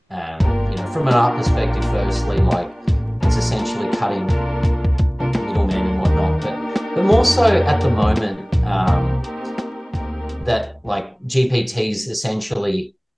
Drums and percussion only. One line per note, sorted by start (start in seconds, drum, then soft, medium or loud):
0.40 kick loud
0.40 closed hi-hat medium
0.77 closed hi-hat medium
1.11 snare loud
1.11 snare medium
1.11 closed hi-hat medium
1.46 kick medium
1.46 closed hi-hat medium
1.82 closed hi-hat loud
2.16 closed hi-hat medium
2.38 kick medium
2.51 snare loud
2.51 snare medium
2.51 closed hi-hat medium
2.87 kick medium
2.87 snare soft
2.87 closed hi-hat medium
3.23 kick loud
3.23 closed hi-hat medium
3.59 closed hi-hat medium
3.93 snare loud
3.93 snare medium
3.93 closed hi-hat medium
4.29 kick medium
4.29 snare soft
4.29 closed hi-hat medium
4.63 kick loud
4.63 closed hi-hat loud
4.85 kick loud
4.98 kick medium
4.98 closed hi-hat medium
5.33 snare loud
5.33 snare medium
5.33 closed hi-hat medium
5.55 kick medium
5.71 closed hi-hat medium
6.05 kick loud
6.05 closed hi-hat medium
6.42 closed hi-hat medium
6.76 snare loud
6.76 snare medium
6.76 closed hi-hat medium
7.11 kick medium
7.11 closed hi-hat medium
7.47 closed hi-hat loud
7.81 closed hi-hat medium
8.02 kick medium
8.16 snare loud
8.16 snare medium
8.16 closed hi-hat medium
8.52 kick medium
8.52 snare soft
8.52 closed hi-hat medium
8.87 kick loud
8.87 closed hi-hat medium
9.24 closed hi-hat medium
9.58 snare loud
9.58 snare medium
9.58 closed hi-hat medium
9.94 kick medium
9.94 snare soft
9.94 closed hi-hat medium
10.29 closed hi-hat loud
10.50 closed hi-hat soft
10.63 closed hi-hat medium
10.98 snare loud
10.98 snare medium
10.98 closed hi-hat medium
11.36 closed hi-hat medium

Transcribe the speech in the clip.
Um, you know, from an art perspective, firstly, like it's essentially cutting middlemen and whatnot, but but more so at the moment um, that like GPT's essentially